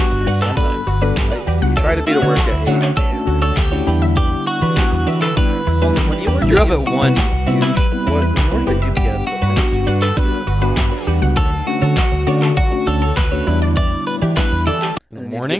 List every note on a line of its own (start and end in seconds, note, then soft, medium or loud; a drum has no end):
0.00 1.75 D3 medium
0.00 0.27 G3 medium
0.00 1.75 G3 medium
0.00 0.28 B3 medium
0.00 1.75 B3 medium
0.00 0.28 D4 medium
0.00 0.28 F#4 medium
0.00 0.42 F#4 medium
0.00 3.83 F#5 medium
0.12 0.23 G1 medium
0.12 muted clean electric guitar stroke soft
0.27 0.50 G2 loud
0.27 0.46 F#4 medium
0.27 0.41 B4 medium
0.27 0.40 D5 loud
0.27 0.39 F#5 medium
0.27 open hi-hat medium
0.42 0.57 A4 loud
0.42 0.54 B4 medium
0.42 muted clean electric guitar stroke soft
0.42 clap medium
0.56 0.80 G3 medium
0.56 0.69 G3 medium
0.56 0.80 B3 medium
0.56 0.80 D4 medium
0.56 0.76 F#4 medium
0.56 0.80 A4 medium
0.56 1.43 B4 medium
0.56 0.71 B4 medium
0.56 0.70 D5 loud
0.56 kick loud
0.56 closed hi-hat medium
0.72 muted clean electric guitar stroke soft
0.87 1.10 G1 medium
0.87 0.99 F#4 medium
0.87 muted clean electric guitar stroke soft
0.87 open hi-hat medium
1.02 1.32 G3 medium
1.02 1.32 B3 medium
1.02 1.33 D4 medium
1.02 1.15 F#4 medium
1.02 1.33 A4 medium
1.02 1.14 B4 medium
1.02 1.16 B4 medium
1.02 1.16 D5 medium
1.17 1.29 G2 loud
1.17 1.29 G4 medium
1.17 kick loud
1.17 snare medium
1.17 clap loud
1.17 closed hi-hat medium
1.32 1.45 F#4 medium
1.32 1.46 B4 medium
1.32 1.47 D5 medium
1.47 1.59 E2 loud
1.47 1.66 F#4 medium
1.47 1.59 G4 medium
1.47 1.61 B4 medium
1.47 1.61 D5 medium
1.47 open hi-hat medium
1.62 1.74 C#2 loud
1.62 1.77 G3 medium
1.62 1.77 B3 medium
1.62 1.77 D4 medium
1.62 1.77 F#4 medium
1.62 1.74 F#5 medium
1.62 muted clean electric guitar stroke soft
1.77 6.53 D3 medium
1.77 1.89 A3 loud
1.77 3.85 A3 medium
1.77 1.96 D4 medium
1.77 1.92 F#4 medium
1.77 2.06 A4 loud
1.77 3.85 C#5 medium
1.77 1.91 C#5 loud
1.77 kick loud
1.77 closed hi-hat medium
1.92 muted clean electric guitar stroke soft
2.07 2.37 A3 medium
2.07 2.37 C#4 medium
2.07 2.38 D4 medium
2.07 2.50 F#4 loud
2.07 2.38 F#4 medium
2.07 muted clean electric guitar stroke soft
2.07 open hi-hat medium
2.22 2.34 D3 medium
2.22 2.37 D4 medium
2.22 2.37 F#4 medium
2.22 2.37 C#5 medium
2.22 2.34 C#5 medium
2.37 2.49 A4 loud
2.37 kick loud
2.37 snare medium
2.37 clap loud
2.37 closed hi-hat medium
2.50 2.64 D2 loud
2.50 2.63 E4 loud
2.50 muted clean electric guitar stroke soft
2.67 2.90 D3 loud
2.67 2.90 A3 medium
2.67 2.90 C#4 medium
2.67 2.86 D4 medium
2.67 2.90 D4 medium
2.67 2.90 F#4 loud
2.67 2.81 F#4 loud
2.67 2.80 C#5 medium
2.67 2.79 F#5 loud
2.67 open hi-hat medium
2.82 2.94 C#5 medium
2.82 muted clean electric guitar stroke medium
2.82 clap medium
2.97 3.09 A3 medium
2.97 3.16 D4 medium
2.97 3.11 F#4 loud
2.97 3.41 A4 medium
2.97 3.11 C#5 loud
2.97 kick loud
2.97 closed hi-hat medium
3.12 3.42 A3 medium
3.12 3.42 C#4 medium
3.12 3.42 D4 medium
3.12 3.43 F#4 medium
3.12 muted clean electric guitar stroke soft
3.27 3.50 D2 loud
3.27 3.39 F#4 medium
3.27 muted clean electric guitar stroke soft
3.27 open hi-hat medium
3.42 3.56 D4 soft
3.42 3.56 F#4 medium
3.42 3.57 A4 medium
3.42 3.57 C#5 medium
3.42 3.54 C#5 medium
3.57 3.80 D2 medium
3.57 4.02 G4 medium
3.57 3.69 A4 medium
3.57 kick loud
3.57 snare loud
3.57 clap loud
3.57 closed hi-hat medium
3.71 3.87 A3 medium
3.71 3.87 C#4 medium
3.71 3.86 D4 medium
3.71 3.85 D4 soft
3.71 3.86 E4 medium
3.71 3.87 F#4 medium
3.71 3.87 C#5 medium
3.87 4.33 E2 loud
3.87 4.59 G3 medium
3.87 11.33 G3 medium
3.87 4.59 B3 medium
3.87 4.06 D4 medium
3.87 4.59 D4 medium
3.87 8.93 E4 loud
3.87 4.59 E4 medium
3.87 3.99 G4 medium
3.87 4.01 G4 medium
3.87 11.33 B4 medium
3.87 4.00 B4 loud
3.87 open hi-hat medium
4.02 4.14 E5 medium
4.02 muted clean electric guitar stroke soft
4.16 4.29 G3 loud
4.16 4.36 D4 medium
4.16 4.47 G4 medium
4.16 4.31 G4 medium
4.16 4.30 B4 loud
4.16 kick loud
4.16 closed hi-hat medium
4.32 muted clean electric guitar stroke medium
4.47 5.22 F#4 medium
4.47 muted clean electric guitar stroke medium
4.47 open hi-hat medium
4.62 4.73 E3 loud
4.62 4.77 D4 medium
4.62 4.77 G4 medium
4.62 4.77 B4 medium
4.62 4.74 B4 medium
4.77 5.07 G3 medium
4.77 5.07 B3 medium
4.77 5.07 D4 medium
4.77 5.08 E4 medium
4.77 4.89 G4 loud
4.77 kick loud
4.77 snare medium
4.77 clap loud
4.77 closed hi-hat medium
4.92 5.03 E2 medium
4.92 muted clean electric guitar stroke soft
5.07 5.30 E3 loud
5.07 5.26 D4 medium
5.07 5.21 G4 medium
5.07 5.20 B4 medium
5.07 5.19 E5 loud
5.07 open hi-hat medium
5.22 5.37 A4 loud
5.22 5.34 B4 medium
5.22 muted clean electric guitar stroke soft
5.22 clap medium
5.37 5.60 G3 medium
5.37 5.49 G3 medium
5.37 5.60 B3 medium
5.37 5.56 D4 loud
5.37 5.60 D4 medium
5.37 5.60 E4 loud
5.37 5.52 G4 loud
5.37 6.23 B4 loud
5.37 5.51 B4 loud
5.37 kick loud
5.37 closed hi-hat medium
5.52 muted clean electric guitar stroke soft
5.67 5.90 E2 loud
5.67 5.79 E4 medium
5.67 muted clean electric guitar stroke soft
5.67 open hi-hat medium
5.82 6.12 G3 medium
5.82 6.13 B3 medium
5.82 6.13 D4 medium
5.82 5.96 D4 medium
5.82 6.13 E4 medium
5.82 5.96 G4 medium
5.82 5.97 B4 medium
5.82 5.94 B4 medium
5.97 6.09 E3 loud
5.97 6.09 G4 medium
5.97 muted clean electric guitar stroke soft
5.97 kick loud
5.97 snare loud
5.97 clap loud
5.97 closed hi-hat medium
6.12 6.26 D4 soft
6.12 6.26 G4 medium
6.12 6.27 B4 medium
6.27 6.38 E2 medium
6.27 6.46 D4 medium
6.27 6.39 G4 medium
6.27 6.42 G4 medium
6.27 6.41 B4 loud
6.27 open hi-hat medium
6.42 6.53 A1 loud
6.42 6.57 G3 medium
6.42 6.57 B3 medium
6.42 6.57 D4 medium
6.42 6.57 E4 medium
6.42 6.54 E5 medium
6.42 muted clean electric guitar stroke soft
6.57 8.95 C3 medium
6.57 6.69 G3 loud
6.57 6.76 C4 medium
6.57 6.72 E4 medium
6.57 6.65 G4 medium
6.57 6.71 B4 medium
6.57 kick loud
6.57 closed hi-hat medium
6.72 muted clean electric guitar stroke medium
6.87 7.17 G3 medium
6.87 7.17 B3 medium
6.87 7.17 C4 medium
6.87 7.18 E4 medium
6.87 7.64 F#4 medium
6.87 muted clean electric guitar stroke soft
6.87 open hi-hat medium
7.02 7.13 C3 medium
7.02 7.17 C4 medium
7.02 7.17 E4 medium
7.02 7.17 B4 medium
7.02 7.14 B4 medium
7.17 7.29 G4 loud
7.17 kick loud
7.17 snare medium
7.17 clap loud
7.17 closed hi-hat medium
7.32 7.43 C2 loud
7.32 muted clean electric guitar stroke medium
7.47 7.70 C3 loud
7.47 7.70 G3 medium
7.47 7.70 B3 medium
7.47 7.66 C4 medium
7.47 7.70 C4 medium
7.47 7.70 E4 medium
7.47 7.61 E4 medium
7.47 7.61 B4 loud
7.47 7.59 E5 medium
7.47 open hi-hat medium
7.62 7.77 E4 medium
7.62 7.74 B4 medium
7.62 muted clean electric guitar stroke soft
7.62 clap medium
7.77 7.89 G3 medium
7.77 8.63 B4 loud
7.77 muted clean electric guitar stroke soft
7.77 kick loud
7.77 closed hi-hat medium
7.92 8.22 G3 medium
7.92 8.22 B3 medium
7.92 8.23 C4 medium
7.92 8.23 E4 medium
7.92 muted clean electric guitar stroke medium
8.07 8.30 E2 loud
8.07 8.26 C4 medium
8.07 8.19 E4 medium
8.07 8.21 E4 medium
8.07 8.21 B4 medium
8.07 open hi-hat medium
8.22 8.34 B4 medium
8.22 muted clean electric guitar stroke soft
8.37 8.60 C2 medium
8.37 8.49 G4 medium
8.37 muted clean electric guitar stroke soft
8.37 kick loud
8.37 snare medium
8.37 clap loud
8.37 closed hi-hat medium
8.52 8.75 G3 medium
8.52 8.75 B3 medium
8.52 8.75 C4 medium
8.52 8.65 C4 medium
8.52 8.75 E4 loud
8.52 8.66 E4 medium
8.52 8.67 B4 medium
8.67 8.90 F#1 medium
8.67 8.86 C4 medium
8.67 8.81 E4 medium
8.67 8.79 G4 medium
8.67 8.81 B4 loud
8.67 open hi-hat medium
8.82 8.94 E5 medium
8.82 muted clean electric guitar stroke soft
8.97 9.20 G1 loud
8.97 14.99 D3 medium
8.97 9.27 G3 medium
8.97 9.09 G3 loud
8.97 9.28 B3 medium
8.97 9.16 D4 medium
8.97 9.28 D4 medium
8.97 9.11 F#4 loud
8.97 9.25 G4 medium
8.97 9.11 B4 loud
8.97 11.35 F#5 medium
8.97 9.28 F#5 medium
8.97 kick loud
8.97 closed hi-hat medium
9.12 muted clean electric guitar stroke soft
9.27 10.04 F#4 medium
9.27 muted clean electric guitar stroke soft
9.27 open hi-hat medium
9.42 9.54 G2 medium
9.42 9.57 D4 medium
9.42 9.57 F#4 medium
9.42 9.57 B4 medium
9.42 9.54 B4 medium
9.57 9.87 G3 medium
9.57 9.87 B3 medium
9.57 9.88 D4 medium
9.57 9.88 F#4 medium
9.57 9.69 G4 loud
9.57 kick loud
9.57 snare medium
9.57 clap loud
9.57 closed hi-hat medium
9.72 9.83 G1 loud
9.72 muted clean electric guitar stroke medium
9.87 10.10 G2 loud
9.87 10.06 D4 medium
9.87 10.02 F#4 medium
9.87 10.01 B4 medium
9.87 9.99 F#5 medium
9.87 open hi-hat medium
10.02 10.17 A4 medium
10.02 10.14 B4 medium
10.02 muted clean electric guitar stroke soft
10.02 clap medium
10.17 10.40 G3 medium
10.17 10.29 G3 medium
10.17 10.40 B3 medium
10.17 10.36 D4 medium
10.17 10.40 D4 medium
10.17 10.40 F#4 medium
10.17 10.32 F#4 medium
10.17 11.07 B4 loud
10.17 10.31 B4 medium
10.17 kick loud
10.17 closed hi-hat medium
10.32 muted clean electric guitar stroke soft
10.47 10.70 G1 medium
10.47 10.59 F#4 medium
10.47 muted clean electric guitar stroke soft
10.47 open hi-hat medium
10.62 10.92 G3 medium
10.62 10.92 B3 medium
10.62 10.93 D4 medium
10.62 10.75 D4 medium
10.62 10.93 F#4 medium
10.62 10.76 F#4 medium
10.62 10.77 B4 medium
10.62 10.74 B4 medium
10.77 10.89 G2 loud
10.77 10.89 G4 medium
10.77 kick loud
10.77 snare loud
10.77 clap loud
10.77 closed hi-hat medium
10.92 11.06 D4 medium
10.92 11.06 F#4 medium
10.92 11.07 B4 medium
11.07 11.19 E2 loud
11.07 11.26 D4 medium
11.07 11.22 F#4 loud
11.07 11.19 G4 medium
11.07 11.21 B4 loud
11.07 open hi-hat medium
11.22 11.33 C#2 medium
11.22 11.37 G3 medium
11.22 11.37 B3 medium
11.22 11.37 D4 medium
11.22 11.37 F#4 medium
11.22 11.34 F#5 medium
11.37 11.60 D2 loud
11.37 11.49 F#3 loud
11.37 13.45 A3 medium
11.37 11.56 F#4 medium
11.37 13.45 F#4 loud
11.37 11.65 A4 loud
11.37 11.52 A4 loud
11.37 13.45 C#5 medium
11.37 11.51 C#5 loud
11.37 kick loud
11.37 closed hi-hat medium
11.52 muted clean electric guitar stroke soft
11.67 11.97 A3 medium
11.67 11.97 C#4 medium
11.67 11.98 D4 medium
11.67 11.98 F#4 medium
11.67 12.56 F#4 loud
11.67 muted clean electric guitar stroke soft
11.67 open hi-hat medium
11.82 11.93 D3 medium
11.82 11.97 F#4 medium
11.82 11.94 A4 medium
11.82 11.97 A4 medium
11.82 11.97 C#5 medium
11.97 12.09 F#4 loud
11.97 kick loud
11.97 snare medium
11.97 clap loud
11.97 closed hi-hat medium
12.12 12.23 D2 loud
12.12 muted clean electric guitar stroke soft
12.27 12.50 D3 loud
12.27 12.50 A3 medium
12.27 12.50 C#4 medium
12.27 12.50 D4 medium
12.27 12.46 F#4 medium
12.27 12.50 F#4 loud
12.27 12.42 A4 medium
12.27 12.41 C#5 medium
12.27 12.39 D5 loud
12.27 open hi-hat medium
12.42 12.54 A4 medium
12.42 clap medium
12.57 12.69 F#3 medium
12.57 12.88 F#4 loud
12.57 muted clean electric guitar stroke soft
12.57 kick loud
12.57 closed hi-hat medium
12.72 13.02 A3 medium
12.72 13.03 C#4 medium
12.72 13.03 D4 medium
12.72 13.03 F#4 medium
12.72 muted clean electric guitar stroke medium
12.87 13.10 D2 medium
12.87 12.99 D4 medium
12.87 13.02 F#4 medium
12.87 13.15 A4 medium
12.87 13.01 A4 medium
12.87 13.01 C#5 medium
12.87 open hi-hat medium
13.02 13.16 F#4 medium
13.02 13.14 A4 medium
13.02 13.16 A4 medium
13.02 13.16 C#5 medium
13.17 13.40 D2 medium
13.17 13.29 F#4 medium
13.17 13.59 B4 loud
13.17 kick loud
13.17 snare medium
13.17 clap loud
13.17 closed hi-hat medium
13.32 13.47 A3 medium
13.32 13.47 C#4 medium
13.32 13.46 D4 medium
13.32 13.47 F#4 medium
13.32 13.46 F#4 medium
13.32 13.47 A4 medium
13.32 13.47 C#5 medium
13.47 13.93 E2 medium
13.47 14.19 G3 medium
13.47 14.99 G3 medium
13.47 14.99 B3 medium
13.47 14.19 B3 medium
13.47 14.19 D4 medium
13.47 13.66 E4 medium
13.47 13.59 E4 medium
13.47 14.99 E4 loud
13.47 14.19 E4 medium
13.47 13.62 G4 loud
13.47 13.61 D5 loud
13.47 open hi-hat medium
13.62 13.74 D5 medium
13.62 muted clean electric guitar stroke soft
13.77 13.89 E3 loud
13.77 13.96 E4 medium
13.77 13.92 G4 medium
13.77 14.07 D5 loud
13.77 13.91 D5 medium
13.77 kick loud
13.77 closed hi-hat medium
13.92 muted clean electric guitar stroke medium
14.07 14.15 B4 loud
14.07 muted clean electric guitar stroke soft
14.07 open hi-hat medium
14.22 14.34 E3 medium
14.22 14.37 E4 medium
14.22 14.34 G4 medium
14.22 14.37 G4 medium
14.22 14.37 D5 medium
14.37 14.68 G3 medium
14.37 14.68 B3 medium
14.37 14.68 D4 medium
14.37 14.49 E4 loud
14.37 14.68 E4 medium
14.37 14.65 B4 loud
14.37 kick loud
14.37 snare medium
14.37 clap loud
14.37 closed hi-hat medium
14.52 14.68 E2 loud
14.52 muted clean electric guitar stroke medium
14.67 14.90 E3 loud
14.67 14.86 E4 medium
14.67 14.81 G4 medium
14.67 14.96 A4 medium
14.67 14.79 D5 medium
14.67 14.81 D5 medium
14.67 open hi-hat medium
14.82 14.94 G4 medium
14.82 muted clean electric guitar stroke soft
14.82 clap medium